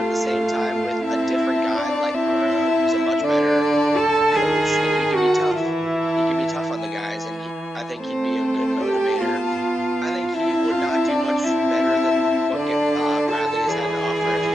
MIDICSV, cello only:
0, 0, Header, 1, 2, 480
1, 0, Start_track
1, 0, Key_signature, 0, "minor"
1, 0, Tempo, 738007
1, 664, Time_signature, 6, 3, 24, 8
1, 2578, Tempo, 779221
1, 3058, Tempo, 816327
1, 4978, Tempo, 790514
1, 5938, Tempo, 741656
1, 8338, Tempo, 804290
1, 9079, End_track
2, 0, Start_track
2, 0, Title_t, "Cello"
2, 0, Program_c, 0, 42
2, 0, Note_on_c, 0, 65, 59
2, 671, Note_on_c, 0, 64, 64
2, 681, Note_off_c, 0, 65, 0
2, 1154, Note_on_c, 0, 62, 69
2, 1164, Note_off_c, 0, 64, 0
2, 1391, Note_on_c, 0, 64, 68
2, 1400, Note_off_c, 0, 62, 0
2, 2098, Note_off_c, 0, 64, 0
2, 2101, Note_on_c, 0, 62, 82
2, 2581, Note_on_c, 0, 69, 92
2, 2590, Note_off_c, 0, 62, 0
2, 2818, Note_on_c, 0, 68, 88
2, 2827, Note_off_c, 0, 69, 0
2, 3302, Note_on_c, 0, 66, 73
2, 3310, Note_off_c, 0, 68, 0
2, 3505, Note_on_c, 0, 65, 49
2, 3514, Note_off_c, 0, 66, 0
2, 3545, Note_on_c, 0, 64, 66
2, 3554, Note_off_c, 0, 65, 0
2, 4262, Note_off_c, 0, 64, 0
2, 4978, Note_on_c, 0, 60, 57
2, 5461, Note_on_c, 0, 67, 64
2, 5470, Note_off_c, 0, 60, 0
2, 5707, Note_on_c, 0, 65, 55
2, 5716, Note_off_c, 0, 67, 0
2, 6430, Note_on_c, 0, 64, 65
2, 6439, Note_off_c, 0, 65, 0
2, 6668, Note_on_c, 0, 65, 68
2, 6677, Note_off_c, 0, 64, 0
2, 6783, Note_off_c, 0, 65, 0
2, 6792, Note_on_c, 0, 64, 61
2, 6903, Note_on_c, 0, 62, 67
2, 6913, Note_off_c, 0, 64, 0
2, 7139, Note_on_c, 0, 64, 68
2, 7149, Note_off_c, 0, 62, 0
2, 7855, Note_off_c, 0, 64, 0
2, 7858, Note_on_c, 0, 62, 71
2, 8337, Note_on_c, 0, 69, 67
2, 8346, Note_off_c, 0, 62, 0
2, 8566, Note_on_c, 0, 68, 69
2, 8575, Note_off_c, 0, 69, 0
2, 9079, Note_off_c, 0, 68, 0
2, 9079, End_track
0, 0, End_of_file